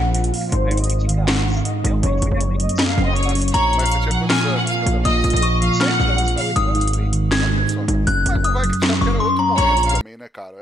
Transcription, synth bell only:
3.54 4.26 A#5 loud
4.30 5.01 F6 medium
5.05 5.41 D#6 medium
5.43 5.78 C#6 medium
5.80 6.16 F6 medium
6.56 7.27 D#6 medium
7.31 8.03 G#6 medium
8.07 8.42 F#6 loud
8.45 8.98 D#6 medium
9.01 9.19 C#6 medium
9.20 9.38 C6 medium
9.39 9.57 A#5 medium
9.58 10.01 A#5 loud

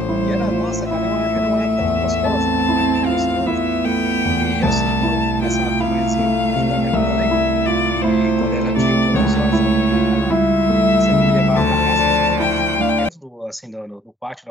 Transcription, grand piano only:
0.00 2.21 A1 soft
0.09 0.75 E4 soft
0.50 0.91 F4 soft
0.91 1.62 E4 soft
1.36 2.09 A3 soft
1.80 2.51 E2 soft
2.26 2.92 A3 soft
2.69 3.31 E4 soft
3.08 3.46 F4 soft
3.47 4.08 E4 soft
3.85 4.48 A3 soft
4.25 4.64 E2 soft
4.63 6.88 C2 soft
5.03 5.65 E4 soft
5.43 5.81 F4 soft
5.80 6.40 E4 soft
6.18 6.78 A3 soft
6.56 7.14 C3 soft
6.93 9.11 C2 soft
7.31 7.88 E4 soft
7.67 8.03 F4 soft
8.04 8.63 E4 soft
8.40 9.00 A3 soft
8.77 9.14 C3 soft
9.14 11.52 C#2 soft
9.53 10.15 E4 soft
9.92 10.30 F4 soft
10.30 10.95 E4 soft
10.69 11.38 A3 soft
11.12 11.55 C#3 soft
11.56 13.09 D2 soft
11.99 12.64 D4 soft
12.40 12.80 E4 soft
12.80 13.09 D4 soft

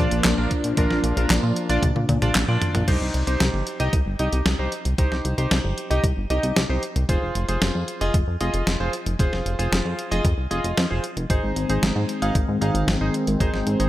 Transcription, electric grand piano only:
0.00 0.35 D4 medium
0.00 0.35 F4 medium
0.00 0.35 D5 medium
0.38 0.49 D4 medium
0.38 0.49 F4 medium
0.38 0.49 A#4 medium
0.77 1.14 D4 medium
0.77 1.14 F4 medium
0.77 1.14 A#4 medium
1.17 1.66 D4 medium
1.17 1.66 F4 medium
1.17 1.66 A#4 medium
1.70 1.81 D4 medium
1.70 1.81 F4 medium
1.70 1.81 D5 loud
2.22 2.34 D4 medium
2.22 2.34 F4 medium
2.22 2.34 D5 medium
2.48 2.85 D4 medium
2.48 2.85 F4 medium
2.48 2.85 D5 medium
2.88 3.24 D#4 medium
2.88 3.24 G4 medium
2.88 3.24 C5 medium
3.27 3.77 D#4 medium
3.27 3.77 G4 medium
3.27 3.77 C5 medium
3.80 3.91 D#4 medium
3.80 3.91 G4 medium
3.80 3.91 D#5 loud
4.19 4.56 D#4 medium
4.19 4.56 G4 medium
4.19 4.56 D#5 medium
4.59 4.70 D#4 medium
4.59 4.70 G4 medium
4.59 4.70 C5 medium
4.98 5.35 D#4 medium
4.98 5.35 G4 medium
4.98 5.35 C5 medium
5.38 5.87 D#4 medium
5.38 5.87 G4 medium
5.38 5.87 C5 medium
5.90 6.02 D#4 medium
5.90 6.02 G4 medium
5.90 6.02 D#5 loud
6.30 6.66 D#4 medium
6.30 6.66 G4 medium
6.30 6.66 D#5 medium
6.69 6.81 D#4 medium
6.69 6.81 G4 medium
6.69 6.81 C5 medium
7.09 7.45 F4 medium
7.09 7.45 G#4 medium
7.09 7.45 C5 medium
7.48 7.98 F4 medium
7.48 7.98 G#4 medium
7.48 7.98 C5 medium
8.01 8.13 F4 medium
8.01 8.13 G#4 medium
8.01 8.12 D#5 loud
8.41 8.77 F4 medium
8.41 8.77 G#4 medium
8.41 8.77 D#5 medium
8.80 8.92 F4 medium
8.80 8.92 G#4 medium
8.80 8.92 C5 medium
9.19 9.56 F4 medium
9.19 9.56 G#4 medium
9.19 9.56 C5 medium
9.59 10.08 F4 medium
9.59 10.08 G#4 medium
9.59 10.08 C5 medium
10.11 10.23 F4 medium
10.11 10.23 G#4 medium
10.11 10.23 D#5 loud
10.51 10.87 F4 medium
10.51 10.87 G#4 medium
10.51 10.87 D#5 medium
10.90 11.02 F4 medium
10.90 11.02 G#4 medium
10.90 11.02 C5 medium
11.30 11.66 D#4 medium
11.30 11.66 G#4 medium
11.30 11.66 C5 medium
11.70 12.19 D#4 medium
11.70 12.19 G#4 medium
11.70 12.19 C5 medium
12.22 12.34 D#4 medium
12.22 12.34 G#4 medium
12.22 12.34 F5 loud
12.61 12.98 D#4 medium
12.61 12.98 G#4 medium
12.61 12.98 F5 medium
13.01 13.12 D#4 medium
13.01 13.12 G#4 medium
13.01 13.12 C5 medium
13.40 13.77 D#4 medium
13.40 13.77 G#4 medium
13.40 13.77 C5 medium
13.80 13.88 D#4 medium
13.80 13.88 G#4 medium
13.80 13.88 C5 medium

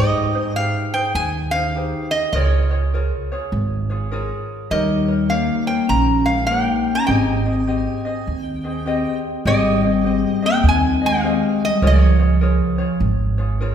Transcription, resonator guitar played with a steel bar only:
0.00 0.56 D#5 medium
0.56 0.93 F5 medium
0.94 1.15 G5 medium
1.15 1.54 G#5 medium
1.51 2.11 F5 medium
2.11 2.34 D#5 medium
2.33 3.48 C#5 medium
4.71 5.32 D#5 medium
5.30 5.67 F5 medium
5.67 5.90 G5 medium
5.89 6.28 A#5 medium
6.26 6.46 F5 medium
6.47 6.65 F#5 medium
6.65 6.98 G5 medium
6.95 7.06 A#5 medium
7.07 8.41 G#5 medium
8.41 9.19 G5 medium
9.47 10.46 D#5 medium
10.46 10.67 G5 medium
10.69 11.05 G#5 medium
11.06 11.64 F5 medium
11.65 11.85 D#5 loud
11.87 12.99 C#5 medium

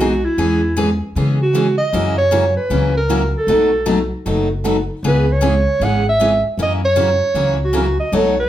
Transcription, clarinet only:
0.00 0.26 F#4 medium
0.24 1.02 E4 medium
1.42 1.77 F#4 medium
1.78 2.14 D#5 loud
2.18 2.54 C#5 loud
2.57 2.93 B4 medium
2.97 3.32 A#4 medium
3.37 4.09 A4 medium
5.08 5.34 B4 medium
5.33 5.85 C#5 loud
5.84 6.07 F#5 loud
6.09 6.43 E5 loud
6.63 6.73 D#5 medium
6.85 7.57 C#5 loud
7.64 7.98 F#4 medium
8.00 8.16 D#5 medium
8.14 8.38 C#5 loud
8.39 8.48 B4 medium

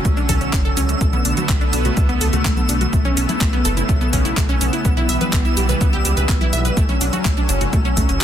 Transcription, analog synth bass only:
0.05 0.23 B1 loud
0.29 0.38 B1 loud
0.41 0.50 B1 medium
0.53 0.71 F#1 medium
0.77 0.95 C#2 medium
1.01 1.19 B1 loud
1.25 1.34 B1 medium
1.49 1.58 B1 loud
1.73 1.91 B1 loud
1.97 2.15 C#2 loud
2.21 2.30 C#2 medium
2.33 2.42 C#2 medium
2.45 2.63 B1 medium
2.69 2.87 B1 medium
2.93 3.11 B1 loud
3.17 3.26 B1 medium
3.41 3.59 B1 loud
3.65 3.83 F#1 loud
3.89 4.07 B1 loud
4.13 4.22 B1 loud
4.25 4.34 B1 medium
4.37 4.55 B1 medium
4.61 4.70 B1 loud
4.85 5.03 B1 loud
5.09 5.18 B1 medium
5.33 5.42 B1 loud
5.57 5.75 B1 loud
5.81 5.99 C#2 loud
6.05 6.14 C#2 medium
6.17 6.26 C#2 medium
6.29 6.47 B1 medium
6.53 6.71 B1 medium
6.77 6.95 B1 medium
7.01 7.10 B1 medium
7.25 7.43 B1 loud
7.49 7.67 F#1 loud
7.73 7.91 B1 loud
7.97 8.06 B1 loud
8.09 8.18 F#1 medium

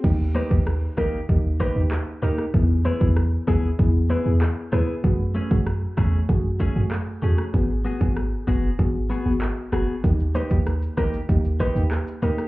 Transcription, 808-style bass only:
0.04 0.40 D#2 loud
0.51 0.87 D#2 loud
0.98 1.22 D2 medium
1.29 1.65 D#2 loud
1.76 2.00 D#2 medium
2.23 2.35 D2 medium
2.54 2.90 E2 loud
3.01 3.37 E2 medium
3.48 3.72 D#2 medium
3.79 4.15 E2 loud
4.26 4.50 E2 loud
4.73 4.85 D#2 loud
5.04 5.40 F#2 loud
5.51 5.87 F#2 loud
5.98 6.22 E2 loud
6.29 6.65 F#2 loud
6.76 7.00 F#2 loud
7.23 7.35 E2 loud
7.54 7.90 G#1 loud
8.01 8.37 G#1 loud
8.48 8.72 F#1 medium
8.79 9.15 G#1 loud
9.26 9.50 G#1 medium
9.73 9.85 F#1 loud
10.04 10.40 D#2 loud
10.51 10.87 D#2 loud
10.98 11.22 D2 medium
11.29 11.65 D#2 loud
11.76 12.00 D#2 medium
12.23 12.35 D2 medium

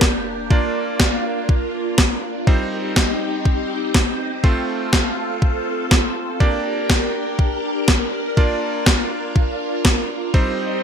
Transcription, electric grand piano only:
0.00 0.47 A#3 medium
0.00 0.47 D4 medium
0.00 0.47 G4 medium
0.00 0.47 D5 medium
0.50 2.44 A#3 medium
0.50 2.44 D4 medium
0.50 2.44 F4 medium
0.50 2.44 D5 medium
2.47 4.41 G3 medium
2.47 4.41 C4 medium
2.47 4.41 D#4 medium
2.47 4.41 C5 medium
4.44 6.37 A3 medium
4.44 6.37 C4 medium
4.44 6.37 F4 medium
4.44 6.37 C5 medium
6.40 8.34 A#3 medium
6.40 8.34 D4 medium
6.40 8.34 G4 medium
6.40 8.34 D5 medium
8.37 10.31 A#3 medium
8.37 10.31 D4 medium
8.37 10.31 F4 medium
8.37 10.31 D5 medium
10.34 10.83 G3 medium
10.34 10.83 C4 medium
10.34 10.83 D#4 medium
10.34 10.83 C5 medium

